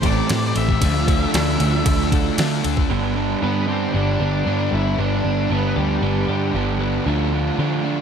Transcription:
Already playing: A1 A2 E3 A3 C4 E4 G4 C5 A5 E6
0.02 E3 A3 G4 D5, kick, ride
0.28 A2 E3 A3 C4, snare, ride
0.55 A1 E3 A3 G4 E5, ride
0.69 kick
0.81 D2 D3 F3 A3 D4 F4 D5, kick, ride
1.07 A3 D4, kick, ride
1.32 D2 D3 F3 A3 D4, snare, ride
1.59 D2 A3 D4, ride
1.84 D2 D3 A3 D4, kick, ride
2.11 A3 D4 A4, kick, ride
2.37 D3 A3 D4, snare, ride
2.63 D2 A3 D4 A4, ride
2.77 kick
2.89 G1 G2 D3 G3 B3 D4
3.16 G3 B3 D4
3.41 G2 D3 G3 B3 D4
3.67 D3 G3 B3 C4 D4 G4
3.93 G1 G2 D3 G3 B3 D4
4.20 G1 G3 B3 D4 G4
4.45 G2 D3 G3 B3 D4
4.70 G1 D3 G3 B3 E4
4.97 G1 G2 D3 G3 B3 D4
5.24 G1 G3 B3 D4
5.48 G1 G2 D3 G3 B3
5.53 D4
5.74 D2 D3 G3 B3 D4 G4
6.02 G1 G2 D3 G3 B3 D4
6.28 G2 G3 B3 D4 G4
6.53 G1 G2 D3 G3 B3 D4
6.79 D3 G3 B3
7.05 D2 D3 F3 A3 D4 F4
7.33 A3 D4 F4
7.57 D3 F3 A3 D4 F4
7.83 A3 D4 F4

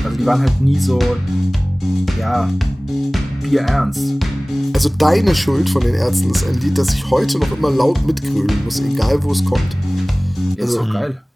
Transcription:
Already playing: C#2
0.20 C#3, open hi-hat
0.35 closed hi-hat
0.47 F#1, kick, closed hi-hat
0.63 F#1
0.74 F#2, open hi-hat
0.89 closed hi-hat
1.01 F#1, kick, snare, closed hi-hat
1.16 F#1
1.27 F#2, open hi-hat
1.42 closed hi-hat
1.53 F#1, kick, closed hi-hat
1.80 F#2, open hi-hat
1.95 closed hi-hat
2.07 F#1, kick, snare, closed hi-hat
2.34 F#2, open hi-hat
2.49 closed hi-hat
2.61 C#2, kick, closed hi-hat
2.77 C#2
2.88 C#3, open hi-hat
3.03 closed hi-hat
3.14 C#2, kick, snare, closed hi-hat
3.30 C#2
3.41 C#3, open hi-hat
3.57 closed hi-hat
3.67 C#2, kick, closed hi-hat
3.95 C#3, open hi-hat
4.09 closed hi-hat
4.21 C#2, kick, snare, closed hi-hat
4.48 C#3, open hi-hat
4.63 closed hi-hat
4.75 F#1, kick, closed hi-hat
4.90 F#1
5.01 F#2, open hi-hat
5.18 closed hi-hat
5.28 F#1, kick, snare, closed hi-hat
5.44 F#1
5.54 F#2, open hi-hat
5.71 closed hi-hat
5.80 F#1, kick, closed hi-hat
6.08 F#2, open hi-hat
6.22 closed hi-hat
6.34 F#1, kick, snare, closed hi-hat
6.61 F#2, open hi-hat
6.76 closed hi-hat
6.88 C#2, kick, closed hi-hat
7.05 C#2
7.16 C#3, open hi-hat
7.31 closed hi-hat
7.42 C#2, kick, snare, closed hi-hat
7.58 C#2
7.69 C#3, open hi-hat
7.84 closed hi-hat
7.95 C#2, kick, closed hi-hat
8.22 C#3, open hi-hat
8.37 closed hi-hat
8.49 C#2, kick, snare, closed hi-hat
8.75 C#3, open hi-hat
8.91 closed hi-hat
9.02 F#1, kick, closed hi-hat
9.17 F#1
9.29 F#2, open hi-hat
9.44 closed hi-hat
9.55 F#1, kick, snare, closed hi-hat
9.72 F#1
9.82 F#2, open hi-hat
9.97 snare, closed hi-hat
10.08 F#1, kick, closed hi-hat
10.35 F#2, open hi-hat
10.50 closed hi-hat

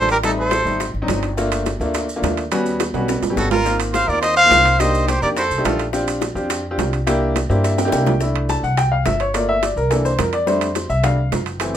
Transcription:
Already playing: A1 E3 G3 A3 D4
0.09 G4 A#4, high timbale, maracas
0.23 G3 A3 C4 D#4 A4, high bongo, high timbale, maracas
0.39 A4 C5
0.51 high bongo, high timbale, low timbale, maracas
0.65 G#1 G3 A3 C4 D#4, high bongo, maracas
0.80 high bongo, high timbale, maracas
0.94 G#1, high bongo
1.02 F#3 C4 D4 D#4
1.08 G1, high bongo, low bongo, high timbale, low timbale, maracas
1.23 high bongo, high timbale, maracas
1.37 A3 A#3 D4 F4, high bongo, maracas
1.52 high timbale, maracas
1.66 high bongo, high timbale, low timbale, maracas
1.80 D2 A3 A#3 D4 F4, maracas
1.94 high bongo, high timbale, maracas
2.09 maracas
2.16 A3 A#3 D4 F4
2.22 D#2, high bongo, low bongo, high timbale, low timbale, maracas
2.37 high timbale, maracas
2.52 G3 B3 C#4 F#4, high bongo, high timbale, maracas
2.66 maracas
2.80 high bongo, high timbale, low timbale, maracas
2.94 B1 G3 B3 C#4 F#4, high bongo, high timbale, maracas
3.08 high bongo, high timbale, maracas
3.22 A1, high bongo, low timbale, maracas
3.30 G3 B3 C#4 G4
3.36 G#1 F#4 A4, high bongo, low bongo, maracas
3.51 F4 A#4, high bongo, low timbale, maracas
3.65 A#3 C4 D#4 F4, high bongo, maracas
3.80 high timbale, maracas
3.93 C5 F5, high bongo, high timbale, low timbale, maracas
4.08 D#2 A#3 C4 D#4 F4 A#4 D5, maracas
4.21 C5 D#5, high bongo, high timbale, maracas
4.36 C5 F5
4.44 A#3 C4 D#4 F4
4.51 C2, high bongo, low bongo, high timbale, low timbale, maracas
4.65 high timbale, maracas
4.78 A#3 D4 D#4 G4 C5 D#5, high bongo, high timbale, maracas
4.95 maracas
5.07 G4 C5, high bongo, high timbale, low timbale, maracas
5.21 F2 A#3 D4 D#4 G4 A#4 D5, high bongo, maracas
5.36 E4 F#4 A4 C5, high bongo, high timbale, maracas
5.51 C2, high bongo, maracas
5.58 A3 D4 D#4 G4
5.65 A#1 F4 A4, high bongo, low bongo, high timbale, low timbale, maracas
5.79 high bongo, high timbale, maracas
5.93 C4 D4 F4 G4, high bongo, maracas
6.08 high timbale, maracas
6.21 high bongo, high timbale, low timbale, maracas
6.35 F2 C4 D4 F4 G4, maracas
6.50 high bongo, high timbale, maracas
6.71 C4 D4 F4 G4
6.78 C2, high bongo, low bongo, high timbale, low timbale, maracas
6.93 high timbale, maracas
7.07 A#3 D4 E4 G4, high bongo, high timbale, maracas
7.36 high bongo, high timbale, low timbale, maracas
7.49 G2 A#3 D4 E4 G4 C5, high bongo, maracas
7.64 E5, high bongo, high timbale, maracas
7.78 G5, high bongo, high timbale, maracas
7.85 A#3 D4 E4 G4, high timbale
7.92 C2 G5, high bongo, maracas
8.06 low bongo, low timbale, maracas
8.20 A3 D4 E4, high bongo, maracas
8.36 high timbale
8.49 A5, high bongo, high timbale, low timbale, maracas
8.63 C2 F#5, maracas
8.77 G5, high bongo, high timbale, maracas
8.92 F5
9.06 G1 E5, high bongo, low bongo, high timbale, low timbale, maracas
9.20 C#5, high timbale, maracas
9.34 A3 A#3 F4 D5, high bongo, high timbale, maracas
9.49 E5
9.63 D5, high bongo, high timbale, low timbale, maracas
9.76 C2 A#4, high bongo, maracas
9.90 E3 A#3 D4 A4, high bongo, high timbale, maracas
10.05 C5, high bongo, maracas
10.19 F2 A#4, high bongo, low bongo, high timbale, low timbale, maracas
10.33 D5, high bongo, high timbale, maracas
10.46 G3 A3 D4 C5, high bongo, maracas
10.61 high timbale, maracas
10.75 high bongo, high timbale, low timbale, maracas
10.89 C2 E5, maracas
11.03 G3 A3 D4 F5, high bongo, high timbale, maracas
11.32 F#1, high bongo, low bongo, high timbale, low timbale, maracas
11.46 high timbale, maracas
11.60 E3 A3 C4, high bongo, high timbale, maracas

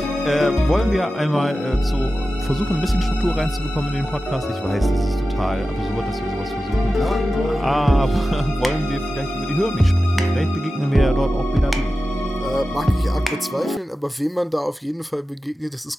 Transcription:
Already playing: D#1 F#3 A#3 C#4 D#4 F4 C#5 D#5 D#6
0.02 F3 C#4
0.40 G#3 F4
0.57 A#1 F#3 D#4
0.79 A#3 F#4
1.33 F#3 A3 C#4 E4 G#4 F#5 E6
1.73 F#1
2.89 F#1
4.04 A4 F#5
4.26 F#4 D#5
4.42 F#2 E4 C#5
4.64 F#1 C#4 A4
4.79 G1 G3 A#3 D4 F4 G4 A4 F5 G5
6.72 G1 A3 F4
6.95 C4 A4
7.11 A#3 G4
7.33 A3 F4
7.87 F1 G#3 C4 D#4 F4 G4 D#6, kick
8.65 finger snap
9.80 F2, kick
10.18 G#3 C4 D#4 F4 G4, finger snap
10.95 D#1 F#3 A#3 C#4 D#4 F4 F#4 D#5 C#6, kick
11.57 D#1, kick
11.73 finger snap
12.88 A#1, kick
13.27 finger snap
13.64 A3 C#4 E4 F#4 G#4 E5 F#5

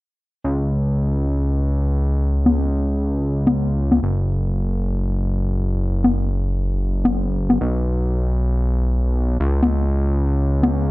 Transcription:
0.44 C#2
2.46 high conga
3.47 high conga
3.92 high conga
4.03 F#1
6.04 high conga
7.05 high conga
7.50 high conga
7.61 B1
9.40 C#2
9.63 high conga
10.63 high conga

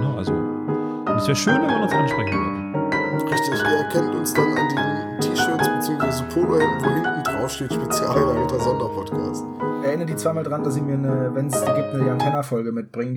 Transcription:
Already playing: G#2 B4 B5
0.26 D#3 B3 G#4
0.67 D#3 B3 G#4
1.07 G2 D#5 D#6
1.47 D#3 C#4 A#4 G5 G6
1.69 G#5 G#6
1.91 D#3 C#4 A#4 A#5 A#6
2.11 B5 B6
2.27 D#7
2.32 G2 C#6 C#7
2.73 D#3 C#4 A#4
2.92 B5 B6
3.12 D#3 C#4 A#4
3.32 A#5 A#6
3.52 G#2 G#6
3.59 F#6
3.65 G#5 G#6
3.96 D#3 B3 G#4
4.35 D#3 B3 G#4 B5 B6
4.56 A#5 A#6
4.77 G#2 G#5 G#6
5.19 D#3 B3 G#4
5.38 F#5 F#6
5.59 D#3 B3 G#4 G#5 G#6
6.00 E2 E5 E6
6.42 E3 B3 G#4
6.60 A#5 A#6
6.84 E3 B3 G#4 G#5 G#6
7.04 F#5 F#6
7.26 C#2 E5 E6
7.70 E3 A#3 G#4
7.90 D#5 D#6
8.13 D#2 D#3 A#3 G4 C#5 C#6
8.37 A#4 A#5
8.60 G#2 A#4 A#5
9.12 D#3 B3 G#4
9.60 D#3 B3 G#4 B4 B5
10.11 G#2
10.59 D#3 B3 G#4
11.08 D#3 B3 G#4
11.53 G#2 D#5
11.62 C#5
11.67 D#5
12.00 D#3 B3 G#4
12.20 G#5

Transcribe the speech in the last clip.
Ne? Also, und es wäre schön, wenn man uns ansprechen würde. Richtig, ihr erkennt uns dann an den T-Shirts bzw. Polohemden, wo hinten drauf steht Spezialgelagerter Sonderpodcast. Erinnere die zweimal dran, dass sie mir, eine, wenn es die gibt, eine Jantenna-Folge mitbringen.